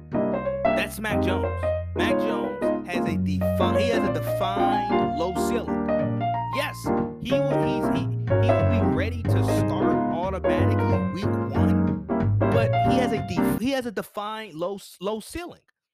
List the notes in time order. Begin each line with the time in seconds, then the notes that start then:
0.12 C2 G3 A#3 D4 E4 D#5
0.34 C5
0.45 C#5
0.65 G3 A#3 D4 G4 E5
1.09 F2 G#3 C4 D#4 G4 D#5
1.29 A#4
1.43 C5
1.63 D#5
1.96 G#3 B3 D#4 F4
2.08 C#2 C#5
2.29 A#4
2.44 B4
2.61 G#3 B3 D#4 F4 D#5
2.93 G#3 A#3 C#4 F4
3.05 F#2
3.41 D#5
3.59 G#3 A#3 C#4 F4 C5
3.75 C#5
3.91 G#3 C4 D4 F4 C5, muted upright bass stroke
4.03 A#1 D5
4.27 D#5
4.40 F5
4.56 G#3 C4 D4 F4 G5
4.72 G#5
4.89 G3 A#3 D4 F4 F5
5.01 D#2
5.35 G3 A#3 D4 F4
5.67 G3 A#3 D4 G4
5.89 D#5
5.99 A#1 D5
6.21 F5
6.34 A#5
6.53 C6
6.84 D#2 E2 G3 A#3 D4 F4
6.97 D#2
7.30 D2 C#4 C#5
7.51 D#4 G4 A#4 D#5
7.62 C2
7.82 A#3 C4 C#4 E4
7.95 A#1
8.27 G#1 C#4 F#4 A#4 C#5
8.49 E4 C5 C#5 E5
8.59 F#1
8.81 G#3 C4 D#4 G4
8.92 F1
9.25 G#1 G#4 C5
9.29 C4 G4
9.48 D#4 G#4 C5 D#5
9.57 C2
9.80 G#3 B3 D#4 F4
9.91 C#2 G#3 B3 D#4 F4
10.11 muted upright bass stroke
10.23 D#2
10.44 G#3 B3 D#4 F4 C#5
10.57 G2 B4
10.79 A#4
10.89 F#2 C5
11.10 muted upright bass stroke
11.22 G#2 G#3 A#3 C#4 F4
11.55 F#2 G#3 A#3 C#4 D#4
11.87 D#2
12.08 G3 A#3 C#4 E4
12.20 G#1
12.40 G3 A#3 C#4 E4 C5
12.52 A#1 C#5
12.73 F5
12.84 D#2 G3 A#3 C4 D4
13.17 C2
13.36 G3 A#3 C4 D4
13.49 D#2